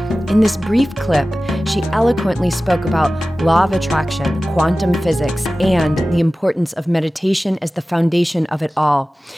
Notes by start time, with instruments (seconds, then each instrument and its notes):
Already playing: grand piano F3 F4 F5
0.10 fingered electric bass F1, high bongo, low bongo, high conga, low timbale, maracas
0.27 grand piano D#4 D#5 D#6, high conga, high timbale, maracas
0.45 high bongo, high conga, high timbale, claves, maracas
0.61 grand piano G#3 G#4 G#5, high bongo, high conga, high timbale, maracas
0.79 high bongo, high conga, low timbale, maracas
0.96 fingered electric bass G1, grand piano C#3 C#4 C#5, high bongo, high timbale, maracas
1.13 grand piano F3 F4 F5, high bongo, high conga, low conga, high timbale, claves, maracas
1.31 grand piano C#4 C#5 C#6, high bongo, high conga, maracas
1.49 fingered electric bass D#2, high bongo, low bongo, high conga, high timbale, low timbale, claves, maracas
1.66 grand piano G3 G4 G5, high conga, high timbale, maracas
1.83 grand piano D#3 D#4 D#5, high bongo, high conga, maracas
2.00 grand piano G3 G4 G5, high bongo, high conga, maracas
2.18 high bongo, high conga, high timbale, low timbale, claves, maracas
2.35 fingered electric bass A#1, grand piano G#3 G#4 G#5, high bongo, maracas
2.52 high bongo, high conga, high timbale, maracas
2.70 fingered electric bass G1, grand piano F3 F4 F5, high bongo, high conga, high timbale, claves, maracas
2.87 fingered electric bass F1, high bongo, low bongo, high conga, low timbale, maracas
3.04 grand piano D#4 D#5 D#6, high conga, high timbale, maracas
3.21 high bongo, high conga, high timbale, claves, maracas
3.38 grand piano G#3 G#4 G#5, high bongo, high conga, high timbale, maracas
3.56 high bongo, high conga, low timbale, maracas
3.73 fingered electric bass G1, grand piano C#3 C#4 C#5, high bongo, high timbale, maracas
3.90 grand piano F3 F4 F5, high bongo, high conga, low conga, high timbale, claves, maracas
4.07 grand piano C#4 C#5 C#6, high bongo, high conga, maracas
4.25 fingered electric bass D#2, high bongo, low bongo, high conga, high timbale, low timbale, claves, maracas
4.42 grand piano G3 G4 G5, high conga, high timbale, maracas
4.59 grand piano D#3 D#4 D#5, high bongo, maracas
4.77 grand piano G3 G4 G5, high bongo, high conga, maracas
4.93 high bongo, high conga, high timbale, low timbale, claves, maracas
5.11 fingered electric bass A#1, grand piano G#3 G#4 G#5, high bongo, maracas
5.28 high bongo, high conga, high timbale, maracas
5.45 fingered electric bass G1, grand piano F3 F4 F5, high bongo, high conga, high timbale, claves, maracas
5.62 fingered electric bass F1, low bongo, high conga, low timbale, maracas
5.79 grand piano D#4 D#5 D#6, low bongo, high timbale, maracas
5.96 fingered electric bass F1, grand piano F3 C4 D#4 F4 G#4 C5, low bongo, low conga, low timbale, claves, maracas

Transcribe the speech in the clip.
In this brief clip, she eloquently spoke about law of attraction, quantum physics, and the importance of meditation as the foundation of it all.